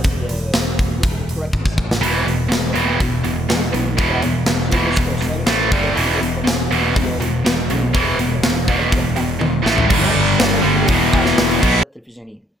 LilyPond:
<<
  \new Staff \with { instrumentName = "Distorted electric guitar" } { \clef bass \time 4/4 \key e \minor \tempo 4 = 122 r1 | r1 | r1 | r1 |
r1 | <g, d g>2 <e, b, e>4. <b, fis b>8 | }
  \new Staff \with { instrumentName = "Distorted electric guitar" } { \clef bass \time 4/4 \key e \minor r1 | <e, b, e>8 <e, b,>8 <e, b,>8 <e, b, e>8 <e, b,>8 <e, b,>8 <e, b,>8 <e, b,>8 | <e, b, e>8 <e, b,>8 <e, b,>8 <e, b, e>8 <e, b,>8 <e, b,>8 <a, e a>8 <g, d g>8 | <e, b, e>8 <e, b,>8 <e, b,>8 <e, b, e>8 <e, b,>8 <e, b,>8 <e, b,>8 <e, b,>8 |
<e, b, e>8 <e, b,>8 <e, b,>8 <e, b, e>8 <e, b,>8 <e, b,>8 <e, b,>8 <a, e a>8 | <g, d g>4. <g, d g>8 <e, b, e>4. <b, fis b>8 | }
  \new Staff \with { instrumentName = "Picked electric bass" } { \clef bass \time 4/4 \key e \minor e,,8 e,,8 e,,8 e,,8 e,,4 gis,,8 a,,8 | e,,8 e,,8 e,,8 e,,8 e,,4 e,,8 b,,8 | e,,8 e,,8 e,,8 e,,8 e,,4 a,,8 g,,8 | e,,8 e,,8 e,,8 e,,8 e,,4 e,,8 b,,8 |
e,,8 e,,8 e,,8 e,,8 e,,4 e,,8 a,,8 | g,,8 g,,8 g,,8 g,,8 e,,8 e,,8 e,,8 b,,8 | }
  \new DrumStaff \with { instrumentName = "Drums" } \drummode { \time 4/4 <hho bd>8 hho8 <hho sn>8 <hho bd>8 <hho bd>8 hho8 bd16 bd16 bd16 sn16 | hho8 hho8 <hho sn>8 hho8 <hho bd>8 hho8 <hho sn>8 hho8 | <hho bd>8 hho8 <hho sn>8 <hho bd>8 <hho bd>8 hho8 <hho sn>8 <hho bd>8 | hho8 hho8 <hho sn>8 hho8 <hho bd>8 hho8 <hho sn>8 hho8 |
<hho bd>8 hho8 <hho sn>8 <hho bd>8 <hho bd>8 hho8 tommh8 sn16 tomfh16 | <cymc bd>4 <hho sn>4 <hho bd>8 bd16 sn16 <hho sn>8 <cymc bd>8 | }
>>